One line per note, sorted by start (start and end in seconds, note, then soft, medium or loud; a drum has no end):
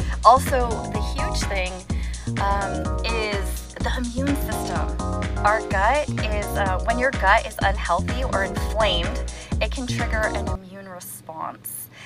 0.00 shaker soft
0.13 snare soft
0.13 closed hi-hat soft
0.13 shaker soft
0.23 closed hi-hat medium
0.23 open hi-hat loud
0.23 shaker medium
0.36 0.51 F2 loud
0.36 closed hi-hat soft
0.36 shaker soft
0.47 0.68 D#4 medium
0.47 0.68 F#4 medium
0.47 0.68 G#4 medium
0.47 0.68 B4 medium
0.47 0.68 D#5 medium
0.47 kick loud
0.47 snare loud
0.47 clap loud
0.47 closed hi-hat medium
0.47 shaker soft
0.60 0.71 G#1 loud
0.60 snare medium
0.60 closed hi-hat soft
0.60 shaker soft
0.71 0.84 D#2 medium
0.71 0.92 D#4 medium
0.71 0.92 F#4 medium
0.71 0.92 G#4 medium
0.71 0.92 B4 medium
0.71 0.92 F5 medium
0.71 closed hi-hat medium
0.71 open hi-hat loud
0.71 shaker medium
0.84 0.91 G#1 medium
0.84 closed hi-hat soft
0.84 shaker soft
0.94 1.03 D#2 medium
0.94 1.11 D#4 medium
0.94 1.11 F#4 medium
0.94 1.11 G#4 medium
0.94 1.11 B4 medium
0.94 1.11 C#5 loud
0.94 kick loud
0.94 closed hi-hat medium
0.94 shaker soft
1.08 closed hi-hat soft
1.08 shaker soft
1.18 1.48 G#1 medium
1.18 1.35 D#4 medium
1.18 1.35 F#4 medium
1.18 1.35 G#4 medium
1.18 1.35 B4 medium
1.18 1.35 D#5 loud
1.18 kick medium
1.18 closed hi-hat medium
1.18 open hi-hat loud
1.18 shaker medium
1.32 closed hi-hat soft
1.32 shaker soft
1.42 1.58 D#4 medium
1.42 1.58 F#4 medium
1.42 1.58 G#4 medium
1.42 1.58 B4 medium
1.42 1.58 C#5 medium
1.42 kick loud
1.42 snare loud
1.42 clap loud
1.42 closed hi-hat medium
1.42 shaker soft
1.55 closed hi-hat soft
1.55 shaker soft
1.66 snare soft
1.66 closed hi-hat medium
1.66 open hi-hat loud
1.66 shaker medium
1.79 closed hi-hat soft
1.79 shaker soft
1.90 1.98 D#2 loud
1.90 kick loud
1.90 closed hi-hat medium
1.90 shaker soft
2.03 closed hi-hat soft
2.03 shaker soft
2.14 closed hi-hat medium
2.14 open hi-hat loud
2.14 shaker medium
2.27 2.41 A#2 loud
2.27 closed hi-hat soft
2.27 shaker soft
2.37 2.58 D#4 medium
2.37 2.58 F#4 medium
2.37 2.58 A#4 medium
2.37 2.58 C#5 medium
2.37 2.58 D#5 medium
2.37 kick loud
2.37 snare loud
2.37 clap loud
2.37 closed hi-hat medium
2.37 shaker soft
2.51 2.61 D#2 loud
2.51 snare medium
2.51 closed hi-hat soft
2.51 shaker soft
2.61 2.74 A#1 medium
2.61 2.82 D#4 medium
2.61 2.82 F#4 medium
2.61 2.82 A#4 medium
2.61 2.82 C#5 medium
2.61 2.82 F5 medium
2.61 closed hi-hat medium
2.61 open hi-hat loud
2.61 shaker medium
2.74 2.81 D#2 medium
2.74 closed hi-hat soft
2.74 shaker soft
2.85 2.94 G#2 loud
2.85 3.01 D#4 medium
2.85 3.01 F#4 medium
2.85 3.01 A#4 medium
2.85 3.01 C#5 medium
2.85 3.01 D#5 loud
2.85 kick loud
2.85 closed hi-hat medium
2.85 shaker soft
2.98 closed hi-hat soft
2.98 shaker soft
3.09 3.17 A#1 medium
3.09 3.25 D#4 medium
3.09 3.25 F#4 medium
3.09 3.25 A#4 medium
3.09 3.25 C#5 medium
3.09 3.25 D#5 medium
3.09 closed hi-hat medium
3.09 open hi-hat loud
3.09 shaker medium
3.22 closed hi-hat soft
3.22 shaker soft
3.33 3.49 D#4 medium
3.33 3.49 F#4 medium
3.33 3.49 A#4 medium
3.33 3.49 C#5 medium
3.33 3.49 D#5 medium
3.33 kick loud
3.33 snare loud
3.33 clap loud
3.33 closed hi-hat medium
3.33 shaker soft
3.46 closed hi-hat soft
3.46 shaker soft
3.56 closed hi-hat medium
3.56 open hi-hat loud
3.56 shaker medium
3.70 closed hi-hat soft
3.70 shaker soft
3.80 3.89 G#1 loud
3.80 kick loud
3.80 closed hi-hat medium
3.80 open hi-hat medium
3.80 shaker soft
3.94 snare soft
3.94 closed hi-hat soft
3.94 shaker soft
4.04 closed hi-hat medium
4.04 open hi-hat loud
4.04 shaker medium
4.17 4.32 F2 loud
4.17 closed hi-hat soft
4.17 shaker soft
4.28 4.49 D#4 medium
4.28 4.49 F#4 medium
4.28 4.49 G#4 medium
4.28 4.49 C5 medium
4.28 4.49 D#5 medium
4.28 kick loud
4.28 snare loud
4.28 clap loud
4.28 closed hi-hat medium
4.28 shaker soft
4.41 4.52 G#1 loud
4.41 snare medium
4.41 closed hi-hat soft
4.41 shaker soft
4.52 4.65 D#2 medium
4.52 4.73 D#4 medium
4.52 4.73 F#4 medium
4.52 4.73 G#4 medium
4.52 4.73 C5 medium
4.52 4.73 F5 medium
4.52 snare loud
4.52 closed hi-hat medium
4.52 open hi-hat loud
4.52 shaker medium
4.65 4.72 G#1 medium
4.65 snare medium
4.65 closed hi-hat soft
4.65 closed hi-hat medium
4.65 shaker soft
4.70 snare medium
4.70 closed hi-hat medium
4.75 4.84 D#2 medium
4.75 4.92 D#4 medium
4.75 4.92 F#4 medium
4.75 4.92 G#4 medium
4.75 4.92 C5 medium
4.75 4.92 D#5 loud
4.75 kick loud
4.75 snare loud
4.75 closed hi-hat medium
4.75 shaker soft
4.89 closed hi-hat soft
4.89 shaker soft
4.99 5.37 F#2 medium
4.99 5.11 D#4 medium
4.99 5.11 F#4 medium
4.99 5.11 G#4 medium
4.99 5.11 C5 medium
4.99 5.11 D#5 loud
4.99 kick medium
4.99 closed hi-hat medium
4.99 open hi-hat loud
4.99 shaker medium
5.12 5.33 D#4 medium
5.12 5.33 F#4 medium
5.12 5.33 G#4 medium
5.12 5.33 C5 medium
5.12 5.33 D#5 medium
5.12 closed hi-hat soft
5.12 shaker soft
5.23 kick loud
5.23 snare loud
5.23 clap loud
5.23 closed hi-hat medium
5.23 shaker soft
5.36 5.43 G#2 medium
5.36 5.45 D#4 medium
5.36 5.45 F#4 medium
5.36 5.45 G#4 medium
5.36 5.45 C5 medium
5.36 5.45 F5 loud
5.36 closed hi-hat soft
5.36 shaker soft
5.47 5.70 D#4 medium
5.47 5.69 F#4 medium
5.47 5.70 G#4 medium
5.47 5.70 C5 medium
5.47 5.69 F5 medium
5.47 snare loud
5.47 closed hi-hat medium
5.47 open hi-hat loud
5.47 shaker medium
5.60 snare soft
5.60 closed hi-hat soft
5.60 shaker soft
5.71 5.79 D#2 medium
5.71 kick loud
5.71 closed hi-hat medium
5.71 crash medium
5.71 shaker soft
5.84 closed hi-hat soft
5.84 shaker soft
5.95 closed hi-hat medium
5.95 open hi-hat loud
5.95 shaker medium
6.08 6.22 A#2 loud
6.08 closed hi-hat soft
6.08 shaker soft
6.18 6.39 D#4 medium
6.18 6.39 F#4 medium
6.18 6.39 A#4 medium
6.18 6.39 C#5 medium
6.18 6.39 D#5 medium
6.18 kick loud
6.18 snare loud
6.18 clap loud
6.18 closed hi-hat medium
6.18 shaker soft
6.32 6.42 D#2 loud
6.32 snare medium
6.32 closed hi-hat soft
6.32 shaker soft
6.42 6.55 A#1 medium
6.42 6.63 D#4 medium
6.42 6.64 F#4 medium
6.42 6.64 A#4 medium
6.42 6.63 C#5 medium
6.42 6.64 F5 medium
6.42 closed hi-hat medium
6.42 open hi-hat loud
6.42 shaker medium
6.55 6.62 D#2 medium
6.55 closed hi-hat soft
6.55 shaker soft
6.66 6.75 G#2 loud
6.66 6.82 D#4 medium
6.66 6.82 F#4 medium
6.66 6.82 A#4 medium
6.66 6.82 C#5 medium
6.66 6.82 D#5 loud
6.66 kick loud
6.66 closed hi-hat medium
6.66 shaker soft
6.79 closed hi-hat soft
6.79 shaker soft
6.90 6.98 A#1 medium
6.90 7.06 D#4 medium
6.90 7.06 F#4 medium
6.90 7.06 A#4 medium
6.90 7.06 C#5 medium
6.90 7.06 D#5 loud
6.90 closed hi-hat medium
6.90 open hi-hat loud
6.90 shaker medium
7.03 closed hi-hat soft
7.03 shaker soft
7.14 7.30 D#4 medium
7.14 7.30 F#4 medium
7.14 7.30 A#4 medium
7.14 7.30 C#5 medium
7.14 7.30 D#5 medium
7.14 kick loud
7.14 snare loud
7.14 clap loud
7.14 closed hi-hat medium
7.14 shaker soft
7.27 closed hi-hat soft
7.27 shaker soft
7.37 closed hi-hat medium
7.37 open hi-hat loud
7.37 shaker medium
7.51 closed hi-hat soft
7.51 shaker soft
7.61 7.70 G#1 loud
7.61 kick loud
7.61 closed hi-hat medium
7.61 open hi-hat medium
7.61 shaker soft
7.75 snare soft
7.75 closed hi-hat soft
7.75 shaker soft
7.85 closed hi-hat medium
7.85 open hi-hat loud
7.85 shaker medium
7.98 8.13 F2 loud
7.98 closed hi-hat soft
7.98 shaker soft
8.09 8.30 D#4 medium
8.09 8.30 F#4 medium
8.09 8.30 G#4 medium
8.09 8.30 B4 medium
8.09 8.30 D#5 medium
8.09 kick loud
8.09 snare loud
8.09 clap loud
8.09 closed hi-hat medium
8.09 shaker soft
8.22 8.33 G#1 loud
8.22 snare medium
8.22 closed hi-hat soft
8.22 shaker soft
8.33 8.46 D#2 medium
8.33 8.54 D#4 medium
8.33 8.54 F#4 medium
8.33 8.54 G#4 medium
8.33 8.54 B4 medium
8.33 8.54 F5 medium
8.33 closed hi-hat medium
8.33 open hi-hat loud
8.33 shaker medium
8.46 8.53 G#1 medium
8.46 closed hi-hat soft
8.46 shaker soft
8.56 8.65 D#2 medium
8.56 8.73 D#4 medium
8.56 8.73 F#4 medium
8.56 8.73 G#4 medium
8.56 8.73 B4 medium
8.56 8.73 C#5 loud
8.56 kick loud
8.56 closed hi-hat medium
8.56 shaker soft
8.70 closed hi-hat soft
8.70 shaker soft
8.80 9.10 G#1 medium
8.80 8.97 D#4 medium
8.80 8.96 F#4 medium
8.80 8.97 G#4 medium
8.80 8.97 B4 medium
8.80 8.97 D#5 loud
8.80 kick medium
8.80 closed hi-hat medium
8.80 open hi-hat loud
8.80 shaker medium
8.94 closed hi-hat soft
8.94 shaker soft
9.04 9.20 D#4 medium
9.04 9.20 F#4 medium
9.04 9.20 G#4 medium
9.04 9.20 B4 medium
9.04 9.20 C#5 medium
9.04 kick loud
9.04 snare loud
9.04 clap loud
9.04 closed hi-hat medium
9.04 shaker soft
9.17 closed hi-hat soft
9.17 shaker soft
9.28 snare soft
9.28 closed hi-hat medium
9.28 open hi-hat loud
9.28 shaker medium
9.41 closed hi-hat soft
9.41 shaker soft
9.52 9.60 D#2 loud
9.52 kick loud
9.52 closed hi-hat medium
9.52 shaker soft
9.65 closed hi-hat soft
9.65 shaker soft
9.75 closed hi-hat medium
9.75 open hi-hat loud
9.75 shaker medium
9.89 10.03 A#2 loud
9.89 closed hi-hat soft
9.89 shaker soft
9.99 10.20 D#4 medium
9.99 10.20 F#4 medium
9.99 10.20 A#4 medium
9.99 10.20 C#5 medium
9.99 10.20 D#5 medium
9.99 kick loud
9.99 snare loud
9.99 clap loud
9.99 closed hi-hat medium
9.99 shaker soft
10.13 10.23 D#2 loud
10.13 snare medium
10.13 closed hi-hat soft
10.13 shaker soft
10.23 10.36 A#1 medium
10.23 10.44 D#4 medium
10.23 10.44 F#4 medium
10.23 10.44 A#4 medium
10.23 10.45 C#5 medium
10.23 10.44 F5 medium
10.23 closed hi-hat medium
10.23 open hi-hat loud
10.23 shaker medium
10.36 10.43 D#2 medium
10.36 closed hi-hat soft
10.36 shaker soft
10.47 10.55 G#2 loud
10.47 10.55 D#4 medium
10.47 10.55 F#4 medium
10.47 10.55 A#4 medium
10.47 10.55 C#5 medium
10.47 10.55 D#5 loud
10.47 kick loud
10.47 closed hi-hat medium
10.47 shaker soft